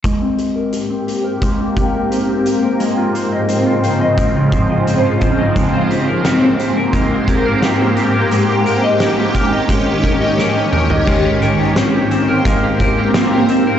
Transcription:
0.03 G#2 G#3 A#3 C4 G4, kick, closed hi-hat
0.22 C4
0.39 G4, closed hi-hat
0.56 A#4
0.73 G4, closed hi-hat
0.90 C4
1.07 G4, closed hi-hat
1.24 A#4
1.42 G#3, kick, closed hi-hat
1.59 C4
1.77 G4, kick, closed hi-hat
1.94 A#4
2.11 G4, closed hi-hat
2.29 C4
2.46 G4, closed hi-hat
2.63 A#4
2.80 C#3 F3 G#3, closed hi-hat
2.97 F4
3.15 C5, closed hi-hat
3.32 D#5
3.49 C5, closed hi-hat
3.66 F4
3.84 C5, closed hi-hat
4.01 D#5
4.18 G#3, kick, closed hi-hat
4.36 F4
4.52 C5, kick, closed hi-hat
4.70 D#5
4.87 C5, closed hi-hat
5.05 F4
5.21 C5, kick, closed hi-hat
5.39 D#5
5.56 G#3 A#3 G4, kick, closed hi-hat
5.73 C4
5.91 G4, closed hi-hat
6.07 A#4
6.25 G4, snare, closed hi-hat
6.42 C4
6.59 G4, closed hi-hat
6.77 A#4
6.93 G#3, kick, closed hi-hat
7.12 C4
7.28 G4, kick, closed hi-hat
7.45 A#4
7.62 G4, snare, closed hi-hat
7.80 C4
7.97 G4, closed hi-hat
8.14 A#4
8.31 D#3 G#3 C#4, closed hi-hat
8.49 G4
8.66 A#4, closed hi-hat
8.84 D#5
9.00 A#4, snare, closed hi-hat
9.18 G4
9.35 A#4, kick, closed hi-hat
9.52 D#5
9.69 G#3, kick, closed hi-hat
9.87 G4
10.04 A#4, kick, closed hi-hat
10.21 D#5
10.38 A#4, snare
10.55 G4
10.73 A#4, mid tom
10.90 D#5, floor tom
11.07 G#2 G#3 A#3 C4 G4 A#4, kick, crash
11.25 G4
11.42 A#4, closed hi-hat
11.60 G4
11.76 C4, snare, closed hi-hat
11.94 G4
12.11 C4, closed hi-hat
12.28 A#4
12.45 G#3 A#4, kick, closed hi-hat
12.63 G4
12.80 A#4, kick, closed hi-hat
12.98 G4
13.14 C4, snare, closed hi-hat
13.33 G4
13.49 C4, closed hi-hat
13.67 A#4

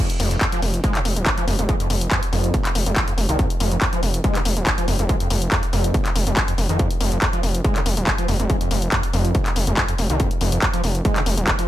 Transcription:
0.10 closed hi-hat
0.20 F1 F2, open hi-hat
0.31 F2, closed hi-hat
0.41 F2, kick, clap, closed hi-hat
0.52 F3, closed hi-hat
0.62 F1, open hi-hat
0.74 closed hi-hat
0.84 G#3, kick, closed hi-hat
0.95 C3, clap, closed hi-hat
1.05 F1, open hi-hat
1.16 D#1, closed hi-hat
1.26 G#2, kick, clap, closed hi-hat
1.37 F3, closed hi-hat
1.47 F1 F2, open hi-hat
1.59 F1 F2, closed hi-hat
1.69 G#3, kick, closed hi-hat
1.80 F2, closed hi-hat
1.90 F1 F2, open hi-hat
2.01 closed hi-hat
2.11 F2, kick, clap, closed hi-hat
2.23 closed hi-hat
2.33 F1 F2, open hi-hat
2.44 closed hi-hat
2.54 C3, kick, closed hi-hat
2.65 clap, closed hi-hat
2.75 F1, open hi-hat
2.86 F1 F2, closed hi-hat
2.96 kick, clap, closed hi-hat
3.08 F2, closed hi-hat
3.18 F1, open hi-hat
3.29 C2 D#3, closed hi-hat
3.39 F2, kick, closed hi-hat
3.50 closed hi-hat
3.60 F1 F2, open hi-hat
3.72 F2, closed hi-hat
3.82 F2, kick, clap, closed hi-hat
3.93 F3, closed hi-hat
4.03 F1, open hi-hat
4.14 closed hi-hat
4.24 G#3, kick, closed hi-hat
4.35 C3, clap, closed hi-hat
4.45 F1, open hi-hat
4.57 D#1, closed hi-hat
4.67 G#2, kick, clap, closed hi-hat
4.78 F3, closed hi-hat
4.88 F1 F2, open hi-hat
4.99 F1 F2, closed hi-hat
5.09 G#3, kick, closed hi-hat
5.20 F2, closed hi-hat
5.30 F1 F2, open hi-hat
5.42 closed hi-hat
5.52 F2, kick, clap, closed hi-hat
5.63 closed hi-hat
5.73 F1 F2, open hi-hat
5.84 closed hi-hat
5.94 C3, kick, closed hi-hat
6.06 clap, closed hi-hat
6.15 F1, open hi-hat
6.27 F1 F2, closed hi-hat
6.37 kick, clap, closed hi-hat
6.48 F2, closed hi-hat
6.58 F1, open hi-hat
6.69 F2 D#3, closed hi-hat
6.79 F2, kick, closed hi-hat
6.91 closed hi-hat
7.01 F1 F2, open hi-hat
7.12 F2, closed hi-hat
7.22 F2, kick, clap, closed hi-hat
7.33 F3, closed hi-hat
7.43 F1, open hi-hat
7.55 closed hi-hat
7.64 G#3, kick, closed hi-hat
7.76 C3, clap, closed hi-hat
7.86 F1, open hi-hat
7.97 D#1, closed hi-hat
8.07 G#2, kick, clap, closed hi-hat
8.18 F3, closed hi-hat
8.28 F1 F2, open hi-hat
8.40 F1 F2, closed hi-hat
8.50 G#3, kick, closed hi-hat
8.61 F2, closed hi-hat
8.71 F1 F2, open hi-hat
8.82 closed hi-hat
8.92 F2, kick, clap, closed hi-hat
9.03 closed hi-hat
9.13 F1 F2, open hi-hat
9.25 closed hi-hat
9.35 C3, kick, closed hi-hat
9.46 clap, closed hi-hat
9.56 F1, open hi-hat
9.67 F1 F2, closed hi-hat
9.77 F2, kick, clap, closed hi-hat
9.88 F2, closed hi-hat
9.98 F1, open hi-hat
10.10 C2 D#3, closed hi-hat
10.20 F2, kick, closed hi-hat
10.31 closed hi-hat
10.41 F1 F2, open hi-hat
10.52 F2, closed hi-hat
10.62 F2, kick, clap, closed hi-hat
10.74 F3, closed hi-hat
10.84 F1, open hi-hat
10.95 closed hi-hat
11.05 G#3, kick, closed hi-hat
11.16 C3, clap, closed hi-hat
11.26 F1, open hi-hat
11.37 D#1, closed hi-hat
11.47 G#2, kick, clap, closed hi-hat
11.59 F3, closed hi-hat

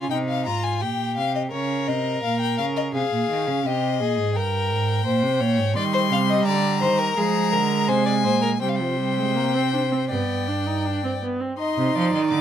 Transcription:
0.10 C3 D#4 G5
0.29 F5
0.46 G#2 F4 A#5
0.63 G#5
0.81 A#2 G4 G5
1.17 C3 F5
1.35 D#5
1.52 C#3 A#4 C#5
1.88 C3 D#5
2.23 A#2 F5
2.40 G5
2.58 C#3 F5
2.76 D#5
2.94 C3 G#4 F5
3.12 A#2
3.29 D#3
3.47 C#3
3.65 C3 G4 D#5
4.00 A#2 G#4
4.18 G#2
4.35 G2 A#4 G5
4.70 G#2
5.05 A#2 C5
5.23 C3
5.40 A#2 C#5
5.58 G#2
5.76 D#3 G3 D5 C6
5.93 C5
6.11 C3 F5
6.29 D#5
6.46 D3 D5 A#5
6.82 D#3 C5
6.99 A#4
7.17 F3 G#3 G#4
7.52 D3 A#4
7.88 C3 C5 G#5
8.06 D5
8.24 A#2 C5
8.42 A#4
8.60 C3 G3 C5 G5
8.68 F5
8.76 G5
8.80 F3
8.99 G3
9.18 G#3
9.35 A#3
9.55 C4
9.73 D4
9.92 C4
10.10 G2 B3 D5 G5
10.48 D4
10.67 D#4
10.85 D4
11.04 C4
11.23 B3
11.40 C4
11.58 D#4 D#5 C6
11.78 C3
11.95 F3 D5
12.14 D#3
12.31 D3 D6

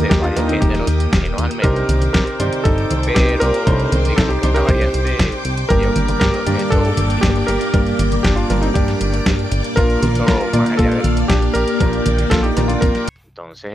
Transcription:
Already playing: D#3 A#3 D#4 G4 A#4 G5 D#6
0.10 D#2 D#4 G4, kick, snare, closed hi-hat
0.22 D4 F4, closed hi-hat
0.36 D#2 D#3 A#3 D#4 G4 A#4, snare, closed hi-hat, high conga
0.48 C4 D#4, closed hi-hat
0.61 D#1 D#4 G4, kick, closed hi-hat
0.75 snare, closed hi-hat
0.87 D#2, closed hi-hat
1.00 closed hi-hat
1.13 D#1, kick, snare, closed hi-hat
1.25 closed hi-hat
1.38 D#2, closed hi-hat
1.51 closed hi-hat
1.62 C2 C3 D4 D#4 G4 A#4 C5 D6, kick, closed hi-hat
1.76 closed hi-hat
1.89 C2, closed hi-hat, high conga
2.02 closed hi-hat, high conga
2.13 C2 G4 A#4, kick, snare, closed hi-hat
2.27 closed hi-hat
2.40 G1 C3 D#4 G4 C5 D5, closed hi-hat, high conga
2.53 closed hi-hat
2.64 G1 D#4 A4, kick, closed hi-hat
2.78 closed hi-hat
2.91 C2, closed hi-hat, high conga
3.03 closed hi-hat
3.15 C2 D#4 G4, kick, snare, closed hi-hat
3.29 closed hi-hat
3.40 C2 G4 A#4, closed hi-hat
3.54 closed hi-hat
3.67 C2 C3 D4 D#4 G4 C5, kick, closed hi-hat
3.80 closed hi-hat
3.92 C2, closed hi-hat, high conga
4.05 closed hi-hat, high conga
4.16 C2 D#4 A4, kick, snare, closed hi-hat
4.29 D#4 G4, closed hi-hat
4.43 C2 C3 D4 D#4 G4 C5, snare, closed hi-hat, high conga
4.54 G4 A#4, closed hi-hat
4.67 C2 G4 C5, kick, closed hi-hat
4.81 snare, closed hi-hat
4.94 C2, closed hi-hat
5.07 closed hi-hat
5.19 C2, kick, snare, closed hi-hat
5.32 closed hi-hat
5.45 C2, closed hi-hat
5.58 closed hi-hat
5.69 G1 G2 A#3 D4 G4 A#4 D5, kick, closed hi-hat
5.83 closed hi-hat
5.96 G1, closed hi-hat, high conga
6.08 closed hi-hat, high conga
6.20 G1 G4 A#4, kick, snare, closed hi-hat
6.34 closed hi-hat
6.46 G2 A#3 D4 G4 D5, closed hi-hat, high conga
6.59 closed hi-hat
6.70 G2 D4 A4, kick, closed hi-hat
6.85 closed hi-hat
6.97 G1, closed hi-hat, high conga
7.10 closed hi-hat
7.21 G1 D4 G4, kick, snare, closed hi-hat
7.36 closed hi-hat
7.47 G1 G4 A#4, closed hi-hat
7.61 closed hi-hat
7.74 G1 G2 A#3 D4 G4 A#4, kick, closed hi-hat
7.87 closed hi-hat
7.99 G1, closed hi-hat, high conga
8.12 closed hi-hat, high conga
8.23 G1 D4 G4, kick, snare, closed hi-hat
8.36 D4 F4, closed hi-hat
8.50 G1 G2 A#3 D4 G4 A#4, snare, closed hi-hat, high conga
8.62 C4 D#4, closed hi-hat
8.74 G2 D4 G4, kick, closed hi-hat
8.88 snare, closed hi-hat
9.01 G1, closed hi-hat
9.14 closed hi-hat
9.26 G2, kick, snare, closed hi-hat
9.39 closed hi-hat
9.52 G1, closed hi-hat
9.64 closed hi-hat
9.76 A#1 A#2 A#3 D4 F4 A#4 F5, kick, closed hi-hat
9.90 closed hi-hat
10.03 A#1, closed hi-hat, high conga
10.15 closed hi-hat, high conga
10.27 A#1 F4 A#4, kick, snare, closed hi-hat
10.41 closed hi-hat
10.53 A#2 A#3 D4 F4 D5, closed hi-hat, high conga
10.66 closed hi-hat
10.77 A#2 F4 A4, kick, closed hi-hat
10.92 closed hi-hat
11.04 A#1, closed hi-hat, high conga
11.17 closed hi-hat
11.28 A#1 D4 G4, kick, snare, closed hi-hat
11.42 closed hi-hat
11.54 A#1 G4 A#4, closed hi-hat
11.68 closed hi-hat
11.80 A#1 A#2 A#3 D4 F4 A#4 G5, kick, closed hi-hat
11.93 closed hi-hat
12.06 A#1, closed hi-hat, high conga
12.18 closed hi-hat, high conga
12.30 A#1 F4 A4, kick, snare, closed hi-hat
12.43 D#4 G4, closed hi-hat
12.57 A#1 A#2 A#3 D4 F4 A#4, snare, closed hi-hat, high conga
12.68 D4 F4, closed hi-hat
12.81 F2 F4 A#4, kick, closed hi-hat
12.95 snare, closed hi-hat

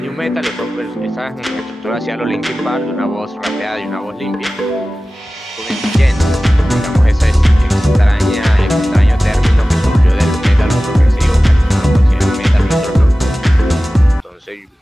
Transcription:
Already playing: F#3 B3 D4 F#4 A4 A5, downlifter
0.20 G3 B3 D4 F#4 B4
0.45 clap
0.58 B3 D4 F#4 B4, cross-stick
0.94 E3 A3 C4 E4 F#4 C5
1.19 A3 C4 F#4
1.44 A3 C4 E4 F#4 C5, clap
1.59 cross-stick
1.83 A3 C4 E4 F#4 C5
1.94 E3 B3 D4
1.98 G4
2.19 G3 B3 D4 E4 B4
2.34 cross-stick
2.45 clap
2.58 G3 B3 D4 E4 B4, cross-stick
2.94 F#3 A3 C4 D4 F#4 C5
3.19 A3 C4 F#4
3.45 A3 C4 D4 F#4 C5, clap
3.69 D4 F#4
3.74 B3
3.83 G3 B3 D4 F#4 B4
4.19 G3 B3 D4 F#4 B4
4.34 cross-stick
4.45 clap
4.58 G3 B3 D4 F#4 B4, cross-stick
4.70 E5
4.95 reverse cymbal
5.70 snare
5.84 snare
5.95 E3 B3 D4 G4 B4 B5, kick, closed hi-hat, crash, impact, cabasa
6.10 cabasa
6.19 E2 E3 G3 B3 D4 E4 G4 B4, open hi-hat, cabasa
6.33 B3 D4 G4, cross-stick, closed hi-hat, cabasa
6.45 E3 B3 D4 G4, kick, clap, closed hi-hat, cabasa
6.59 E2 G3 B3 D4 E4 B4, cross-stick, cabasa
6.69 B2 E3 B3 D4 G4, open hi-hat, cabasa
6.84 closed hi-hat, cabasa
6.94 D2 A3 C4 D4 F#4 C5, kick, closed hi-hat, cabasa
7.08 D1 C4 F#4, cabasa
7.19 D1 A3 C4 F#4, open hi-hat, cabasa
7.33 D1 C4 F#4, closed hi-hat, cabasa
7.45 A3 C4 D4 F#4 C5, kick, clap, closed hi-hat, cabasa
7.60 cabasa
7.69 G2 F#3 B3 D4 F#4, open hi-hat, cabasa
7.83 D2 G3 B3 D4 F#4 B4, closed hi-hat, cabasa
7.94 F#3 B3 D4 F#4, kick, closed hi-hat, cabasa
8.09 G2, cabasa
8.19 G2 F#3 G3 B3 D4 F#4 B4, open hi-hat, cabasa
8.33 B3 D4 F#4, closed hi-hat, cabasa
8.44 F#3 B3 D4 F#4, kick, clap, closed hi-hat, cabasa
8.59 G2 B3 D4 F#4 B4, cross-stick, cabasa
8.69 E3 F#3 B3 D4 F#4 E5, open hi-hat, cabasa
8.84 closed hi-hat, cabasa
8.95 F#2 E3 A3 C4 E4 F#4 C5, kick, closed hi-hat, cabasa
9.08 F#1 A3 C4 F#4 F#5, cabasa
9.19 F#1 E3 A3 C4 F#4 F#5, open hi-hat, cabasa
9.33 F#1 A3 C4 F#4, closed hi-hat, cabasa
9.45 E3 A3 C4 E4 F#4 C5, kick, clap, closed hi-hat, cabasa
9.59 cross-stick, cabasa
9.69 E2 E3 A3 C4 F#4, open hi-hat, cabasa
9.83 C2 A3 C4 E4 F#4 C5, closed hi-hat, cabasa
9.95 E3 B3 D4 G4, kick, closed hi-hat, cabasa
10.10 cabasa
10.19 E2 E3 G3 B3 D4 E4 G4 B4, open hi-hat, cabasa
10.33 B3 D4 G4, cross-stick, closed hi-hat, cabasa
10.45 E3 B3 D4 G4, kick, clap, closed hi-hat, cabasa
10.58 E2 G3 B3 D4 E4 B4, cross-stick, cabasa
10.70 B2 E3 B3 D4 G4, open hi-hat, cabasa
10.84 closed hi-hat, cabasa
10.94 D2 F#3 A3 C4 D4 F#4 C5, kick, closed hi-hat, cabasa
11.08 D1 A3 C4 F#4, cabasa
11.20 D1 F#3 A3 C4 F#4, open hi-hat, cabasa
11.33 D1 A3 C4 F#4, closed hi-hat, cabasa
11.45 F#3 A3 C4 D4 F#4 C5, kick, clap, closed hi-hat, cabasa
11.60 cabasa
11.69 G2 F#3 B3 D4 F#4, open hi-hat, cabasa
11.83 D2 G3 B3 D4 F#4 B4, closed hi-hat, cabasa
11.95 F#3 B3 D4 F#4, kick, closed hi-hat, cabasa
12.09 G2, cabasa
12.20 G2 F#3 G3 B3 D4 F#4 B4, open hi-hat, cabasa
12.33 B3 D4 F#4, closed hi-hat, cabasa
12.45 F#3 B3 D4 F#4, kick, clap, closed hi-hat, cabasa
12.59 G2 B3 D4 F#4 B4, cross-stick, cabasa
12.69 E3 F#3 B3 D4 F#4 E5, open hi-hat, cabasa
12.84 closed hi-hat, cabasa
12.95 F#1 E3 A3 C4 E4 F#4 C5, kick, closed hi-hat, cabasa
13.08 C2 A3 C4 F#4, cabasa
13.20 C2 E3 A3 C4 E4 F#4 E5, open hi-hat, cabasa
13.33 A3 C4 F#4, closed hi-hat, cabasa
13.45 E3 A3 C4 F#4, kick, clap, closed hi-hat, cabasa
13.59 A3 C4 E4 F#4 C5, cross-stick, cabasa
13.70 E2 E3 A3 C4 F#4, open hi-hat, cabasa
13.84 closed hi-hat, cabasa
13.95 E3 B3 D4 G4 B4 B5, kick, closed hi-hat, cabasa
14.10 cabasa

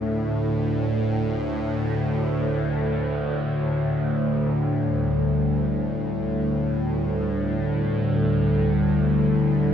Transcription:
Already playing: D2 A2 D4 A4 E5
3.16 D3
4.48 G3
6.15 A4
6.24 D4

